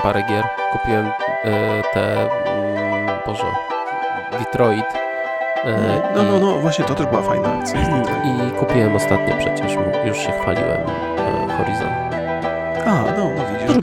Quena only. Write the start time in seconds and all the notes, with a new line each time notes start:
Already playing: A5
0.12 G5
0.58 G5
1.21 E5
2.13 D5
2.76 E5
3.39 B5
3.71 A5
3.86 G5
4.34 G5
4.39 A5
4.46 G5
4.94 E5
5.89 D5
6.52 D5
7.13 B5
7.43 A5
7.61 G5
7.67 E5
7.74 G5
8.07 G5
8.68 E5
9.55 E5
9.61 D5 E5
10.17 G5
10.23 E5
10.85 B5 C6
11.18 A5
11.49 G5
12.11 E5
12.18 D5
12.25 E5
12.42 E5